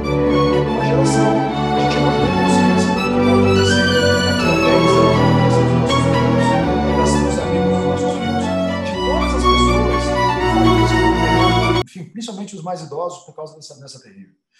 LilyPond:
<<
  \new Staff \with { instrumentName = "Violin section" } { \time 6/8 \key b \minor \tempo 4. = 82 d'''8 cis'''8 b''16 a''16 a''8 g''4 | fis''4. a''4. | e'''8 d'''8 e'''16 fis'''16 g'''8 fis'''4 | e'''8 cis'''4 b''8 r4 |
cis'''8 b''8 bes''16 g''16 fis''8 b''8 a''16 g''16 | fis''4. fis''8 a''8 b''16 a''16 | b''8 d'''8 cis'''8 d'''8 cis'''8 b''16 a''16 | ais''8 cis'''16 b''16 ais''8 ais''8 cis'''8 d'''16 cis'''16 | }
  \new Staff \with { instrumentName = "Violin section" } { \time 6/8 \key b \minor << { b'4. a'4. | a'8 b'8 a'2 | b'4. b'4. | a'4. g'4. |
cis''4. b'4. | b'4. fis''8 e''8 d''16 cis''16 | r4. d''4. | fis''4. fis''4. | } \\ { d'4. e'4. | fis'2. | g'4. d''4. | cis''4. b'4. |
bes'4. b'4. | b'4. r4. | r2. | r2. | } >> }
  \new Staff \with { instrumentName = "Viola section" } { \time 6/8 \key b \minor << { fis'4. e'4. | d'4. cis'4. | b2. | e'4. d'8 cis'8 b8 |
cis'4. d'4. | d'4. cis'4 r8 | fis'4. fis'4. | fis'4. fis'4. | } \\ { fis4. a4. | a4. fis8 b8 a8 | g4. b4. | g4. e4.~ |
e4. fis4. | fis4. ais4 r8 | d'4. d'4. | e'4. e'4. | } >> }
  \new Staff \with { instrumentName = "Cello section" } { \clef bass \time 6/8 \key b \minor d4. cis4. | d4. fis,4. | g,4. fis,4. | e,2. |
e,4. d,4. | fis,4. fis,4 r8 | b,2. | ais,2. | }
  \new Staff \with { instrumentName = "Double bass section" } { \clef bass \time 6/8 \key b \minor d,4. cis,4. | d,4. fis,,4. | g,,4. fis,,4. | e,,2. |
e,,4. d,4. | fis,,4. fis,,4 r8 | b,,2. | ais,,2. | }
>>